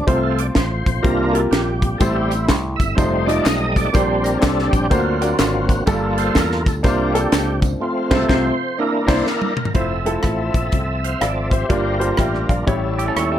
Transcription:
Already playing: french horn section F3
0.07 fingered electric bass C2, grand piano C3 A3 C4 F4 C5, tonewheel organ A3 C4 F4, french horn section A3 C4 F4, kick, closed hi-hat
0.23 tonewheel organ A4
0.38 tonewheel organ D5, closed hi-hat
0.55 fingered electric bass A1, tonewheel organ C5, kick, snare, closed hi-hat
0.86 fingered electric bass A#1, kick, closed hi-hat
1.02 fingered electric bass C2, grand piano C3 A#3 F4 G4 C5, french horn section G3 A#3, tonewheel organ A#3 D4 F4 A#4, kick, closed hi-hat
1.33 grand piano A#3 E4 G4 A#4, tonewheel organ A4, closed hi-hat
1.39 grand piano F4
1.51 fingered electric bass A#1, tonewheel organ G4, snare, closed hi-hat
1.82 kick, closed hi-hat
1.98 fingered electric bass A1, grand piano A2 A3 E4 G4 C5, tonewheel organ G3 C4 E4 A4, french horn section A3 C4 E4, kick, closed hi-hat, tambourine
2.13 tonewheel organ G4
2.31 tonewheel organ E4, closed hi-hat, tambourine
2.48 fingered electric bass C2, kick, snare, clap, closed hi-hat, tambourine
2.76 fingered electric bass G1, tonewheel organ E5, kick
2.80 closed hi-hat, tambourine
2.95 fingered electric bass F1, french horn section F3 D#4, tonewheel organ G3 A3 D#4 C5, grand piano A3 D#4 F4 C5, kick, closed hi-hat, tambourine
3.26 grand piano A3 D#4 F4 D#5, tonewheel organ D5, closed hi-hat, tambourine
3.44 fingered electric bass B1, tonewheel organ D#5, snare, clap, closed hi-hat, tambourine
3.76 tonewheel organ D5, kick, closed hi-hat, tambourine
3.93 fingered electric bass A#1, grand piano A#2 A#3 D4 G4 C5, tonewheel organ G3 C4 D4 C5, french horn section G3 A#3 D4, kick, closed hi-hat, tambourine
4.23 tonewheel organ A#4, closed hi-hat, tambourine
4.39 tonewheel organ G#4 A4, snare, clap, tambourine
4.43 fingered electric bass C2, kick, closed hi-hat
4.59 snare
4.71 fingered electric bass A#1, tonewheel organ G4, kick, closed hi-hat, tambourine
4.90 fingered electric bass D2, grand piano D3 A#3 D4 F#4 C5, french horn section F#3, tonewheel organ A#3 C4 F4 F#4, kick, closed hi-hat, tambourine
5.21 grand piano A#3 D4 F#4 D5, closed hi-hat, tambourine
5.38 fingered electric bass G#1, tonewheel organ F4, snare, clap, closed hi-hat, tambourine
5.69 kick, closed hi-hat, tambourine
5.86 fingered electric bass G1, grand piano G2 G3 A3 F4 A4, french horn section G3 F4 A4, tonewheel organ A#3 F4 A4, kick, closed hi-hat, tambourine
5.92 grand piano A#3
6.18 tonewheel organ C5, closed hi-hat, tambourine
6.35 fingered electric bass E2, tonewheel organ A#4, kick, snare, clap, closed hi-hat, tambourine
6.51 snare
6.66 fingered electric bass D2, tonewheel organ A4, kick, closed hi-hat, tambourine
6.83 fingered electric bass C2, grand piano C3 A#3 D4 F4 C5, french horn section F3 A#3 C4 D4, tonewheel organ A#3 D4 F4 G4, kick, snare, closed hi-hat, tambourine
7.13 grand piano A#3 D4 F4 A4, closed hi-hat, tambourine
7.32 fingered electric bass C#2, snare, clap, closed hi-hat, tambourine
7.62 kick, closed hi-hat, tambourine
7.80 tonewheel organ A3 C4 F4, french horn section A3 F4
8.11 fingered electric bass C2, grand piano C3 C4 F4 C5, tonewheel organ A4, kick, snare, crash
8.16 grand piano A3
8.28 fingered electric bass C2, grand piano C3 C4 F4 C5, tonewheel organ C5, kick, snare
8.34 grand piano A3
8.78 french horn section E3 A#3 D4, tonewheel organ A#3 D4 E4 A#4
9.07 fingered electric bass C2, grand piano A#3 D4 E4 C5, kick, snare, crash
9.11 tonewheel organ C5
9.27 tonewheel organ A#4, snare
9.42 high tom
9.57 mid tom
9.65 floor tom
9.74 fingered electric bass F1, tonewheel organ F3 C4 A4 E5, french horn section F3 A3 C4 E5, grand piano A3 E4 F4 C5, kick, closed hi-hat
10.05 grand piano A3 E4 F4 A4, closed hi-hat
10.23 fingered electric bass A1, kick, cross-stick, closed hi-hat
10.54 fingered electric bass A#1, kick, closed hi-hat
10.72 fingered electric bass C2, kick, cross-stick, closed hi-hat
11.04 tonewheel organ C5 F5, closed hi-hat
11.21 fingered electric bass G#1, tonewheel organ A4 D5, grand piano D5 F5, cross-stick, closed hi-hat
11.51 tonewheel organ G4 C5, grand piano C5 E5, kick, closed hi-hat
11.69 fingered electric bass G1, grand piano G2 A#3 F4 G4 D5, tonewheel organ G3 D4 F4 A#4, french horn section G3 A#3 D4 F4, kick, closed hi-hat
11.99 grand piano A#3 F4 G4 C5, closed hi-hat
12.17 fingered electric bass A1, grand piano E5 G5, kick, cross-stick, closed hi-hat
12.34 cross-stick
12.49 fingered electric bass A#1, grand piano D5 F5, kick, closed hi-hat
12.67 fingered electric bass A1, grand piano A2 A3 E4 G4 C#5, tonewheel organ G3 C#4 E4 A4, french horn section A3 C#4 E4, kick, cross-stick, closed hi-hat
12.99 clean electric guitar G4, closed hi-hat
13.08 clean electric guitar C#4 A4
13.16 fingered electric bass D#2, clean electric guitar E4 C#5, cross-stick, closed hi-hat
13.32 clean electric guitar G4 E5

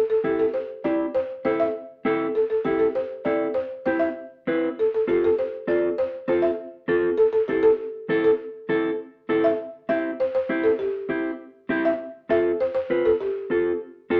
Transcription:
0.10 marimba A4
0.24 clean electric guitar C4 E4 A4, marimba G4
0.39 marimba A4
0.54 marimba C5
0.84 clean electric guitar C4 E4 G4, marimba D5
1.15 marimba C5
1.45 clean electric guitar C4 E4 A4, marimba C5
1.60 marimba E5
2.05 clean electric guitar C4 E4 A4
2.35 marimba A4
2.50 marimba A4
2.65 clean electric guitar C4 E4 A4, marimba G4
2.79 marimba A4
2.95 marimba C5
3.25 clean electric guitar C4 E4 A4, marimba D5
3.54 marimba C5
3.86 clean electric guitar C4 E4 G4, marimba C5
3.99 marimba E5
4.47 clean electric guitar C4 E4 B4
4.79 marimba A4
4.94 marimba A4
5.07 clean electric guitar C4 F4 A4, marimba G4
5.24 marimba A4
5.39 marimba C5
5.67 clean electric guitar C4 F4 A4, marimba D5
5.98 marimba C5
6.28 clean electric guitar C4 F4 A4, marimba C5
6.42 marimba E5
6.88 clean electric guitar C4 F4 A4
7.18 marimba A4
7.33 marimba A4
7.48 clean electric guitar C4 E4 A4, marimba G4
7.63 marimba A4
8.09 clean electric guitar C4 E4 A4
8.24 marimba A4
8.69 clean electric guitar C4 E4 A4
9.29 clean electric guitar C4 E4 A4
9.44 marimba E5
9.89 clean electric guitar C4 E4 G4, marimba E5
10.20 marimba C5
10.35 marimba C5
10.49 clean electric guitar C4 E4 G4
10.64 marimba A4
10.79 marimba G4
11.09 clean electric guitar C4 E4 G4
11.69 clean electric guitar C4 E4 G4
11.85 marimba E5
12.29 clean electric guitar C4 F4 A4, marimba E5
12.61 marimba C5
12.75 marimba C5
12.90 clean electric guitar C4 F4 B4
13.05 marimba A4
13.21 marimba G4
13.50 clean electric guitar C4 F4 A4
14.10 clean electric guitar C4 F4 A4

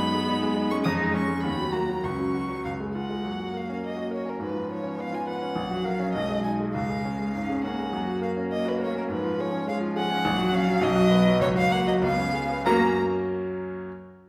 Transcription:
Already playing: grand piano F#2 G#3, cello B3, violin B5
0.00 grand piano D#4
0.15 grand piano G#3
0.28 grand piano D#4
0.43 grand piano G#3
0.56 grand piano D#4
0.70 grand piano G#3, cello C#4, violin C#6
0.84 grand piano F2, cello D#4, violin D#6
1.00 grand piano G#3
1.14 grand piano C#4, cello C#4, violin C#6
1.28 grand piano G#3
1.43 grand piano D#2, cello B3, violin B5
1.58 grand piano F#3
1.72 cello A#3, grand piano F#4, violin A#5
1.89 grand piano F#3
2.03 grand piano C#2, cello C#4, violin C#6
2.19 grand piano F#3
2.34 grand piano F#4
2.50 grand piano F#3
2.65 grand piano C#2, violin F5
2.80 grand piano G#3
2.95 grand piano F4, violin F#5
3.10 grand piano G#3
3.25 grand piano F#2, cello A#3
3.40 grand piano F#4
3.54 grand piano A#4, violin F5
3.69 grand piano C#4
3.83 grand piano A#3, violin D#5
3.96 grand piano F#4
4.11 grand piano A#4, violin C#5
4.25 grand piano C#4, violin A#4
4.40 grand piano G#2, cello F3, violin B4
4.54 grand piano F4
4.69 grand piano B4, violin C#5
4.83 grand piano C#4
4.98 grand piano B3, violin F5
5.12 grand piano F4, violin G#5
5.27 grand piano B4, violin F#5
5.42 grand piano C#4
5.56 grand piano A#1, cello F#3
5.71 grand piano F#4
5.85 grand piano A#4, violin F5
5.99 grand piano C#4
6.13 grand piano B1, cello G#3, violin D#5
6.30 grand piano G#4
6.44 grand piano D#4, violin G#5
6.60 grand piano G#3
6.74 grand piano C#2, violin F5
6.89 grand piano G#4
7.05 grand piano C#4
7.19 grand piano G#3
7.34 grand piano G#2, cello C#4, violin F5
7.49 grand piano G#4
7.64 cello A#3, grand piano C#4, violin F#5
7.79 grand piano G#3
7.93 grand piano F#2, cello A#3
8.07 grand piano F#4
8.22 grand piano A#4, violin F5
8.37 grand piano C#4
8.52 grand piano A#3, violin D#5
8.65 grand piano F#4, violin B4
8.80 grand piano A#4, violin C#5
8.95 grand piano C#4, violin A#4
9.09 grand piano G#2, cello F3, violin B4
9.24 grand piano F4
9.38 grand piano G#4, violin C#5
9.52 grand piano C#4
9.67 cello F3, grand piano G#3, violin F5
9.81 grand piano F4
9.96 grand piano G#4, violin F#5
10.11 grand piano C#4
10.25 grand piano A#1, cello F#3
10.39 grand piano F#4
10.53 grand piano C#4, violin F5
10.68 grand piano F#3
10.81 grand piano B1, cello F#3, violin D#5
10.95 grand piano F#4
11.11 grand piano B3
11.26 grand piano F#3
11.40 grand piano C#2, cello F#3, violin C#5
11.55 grand piano F#4, violin F5
11.71 grand piano A#3, violin F#5
11.86 grand piano F#3, violin D#5
12.02 grand piano C#2, cello B3, violin F5
12.18 grand piano C#4
12.33 grand piano G#4
12.49 grand piano B3
12.65 grand piano F#2 F#3 A#3 C#4 A#4, cello A#3, violin A#5

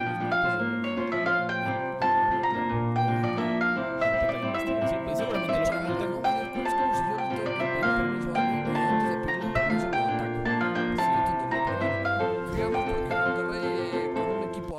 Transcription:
Already playing: nylon-string guitar G3 D4 F4, mandolin G5
0.06 nylon-string guitar F3
0.20 nylon-string guitar G3 D4 F4
0.32 mandolin F5
0.44 nylon-string guitar C#4 F4 C5
0.59 nylon-string guitar A#3
0.84 mandolin C#5
0.97 nylon-string guitar C#4 F4 C5
1.12 nylon-string guitar F3, mandolin E5
1.26 nylon-string guitar C#4 F4 C5, mandolin F5
1.49 mandolin G5
1.65 nylon-string guitar C3 G3 C4 F4
2.02 nylon-string guitar G3 C4 F4, mandolin A5
2.17 nylon-string guitar C3
2.31 nylon-string guitar G3 C4 F4
2.43 mandolin A#5
2.54 nylon-string guitar A#3 D4 F4
2.69 nylon-string guitar A#2
2.96 mandolin G5
3.07 nylon-string guitar A#3 D4 F4
3.23 nylon-string guitar F3, mandolin D5
3.37 nylon-string guitar A#3 D4 F4, mandolin E5
3.61 mandolin F5
3.75 nylon-string guitar C3 G3 C4 E4
4.01 mandolin E5
4.13 nylon-string guitar G3 C4 E4
4.28 nylon-string guitar G3, mandolin D5
4.42 nylon-string guitar G3 C4 E4
4.54 mandolin E5
4.66 nylon-string guitar G3 C4 E4
4.81 nylon-string guitar C3 G3 C4 E4
5.18 nylon-string guitar G3 C4 E4
5.34 nylon-string guitar G3, mandolin D5
5.48 nylon-string guitar G3 C4 E4, mandolin E5
5.72 mandolin F5
5.87 nylon-string guitar C3 G3 C4 F4
6.24 nylon-string guitar G3 C4 F4, mandolin G5
6.41 nylon-string guitar G3
6.54 nylon-string guitar G3 C4 F4
6.65 mandolin A5
6.78 nylon-string guitar G3 C4 F4
6.93 nylon-string guitar C3
7.18 mandolin G5
7.30 nylon-string guitar G3 C4 F4
7.45 nylon-string guitar C3, mandolin D5
7.60 nylon-string guitar G3 C4 F4, mandolin E5
7.83 nylon-string guitar A#3 C4 F4, mandolin F5
7.99 nylon-string guitar D3
8.35 nylon-string guitar A#3 C4 F4, mandolin G5
8.51 nylon-string guitar D3
8.65 nylon-string guitar A#3 C4 F4
8.75 mandolin A5
8.88 nylon-string guitar A3 C4 F4
9.04 nylon-string guitar C3
9.28 mandolin A#5
9.41 nylon-string guitar A3 C4 F4
9.55 nylon-string guitar C3, mandolin E5
9.70 nylon-string guitar A3 C4 F4, mandolin F5
9.93 mandolin G5
10.08 nylon-string guitar A#2 A#3 D4 F4
10.45 nylon-string guitar A#3 D4 F4, mandolin A5
10.61 nylon-string guitar F3, mandolin F5
10.75 nylon-string guitar A#3 D4 F4, mandolin G5
10.98 nylon-string guitar G3 C4 E4, mandolin A5
11.14 nylon-string guitar C3
11.51 nylon-string guitar G3 C4 E4, mandolin A#5
11.66 nylon-string guitar G2, mandolin C5
11.80 nylon-string guitar G3 C4 E4, mandolin E5
12.05 mandolin F5
12.19 nylon-string guitar F3 C4 F4 A4
12.56 nylon-string guitar C4 F4 A4
12.72 nylon-string guitar C3, mandolin G5
12.86 nylon-string guitar C4 F4 A4
13.09 nylon-string guitar C4 F4 A4, mandolin F5
13.25 nylon-string guitar F3 C4 F4 A4
13.62 nylon-string guitar C4 F4 A4
13.78 nylon-string guitar C3
13.92 nylon-string guitar C4 F4 A4
14.15 nylon-string guitar C4 E4 A4
14.30 nylon-string guitar F3

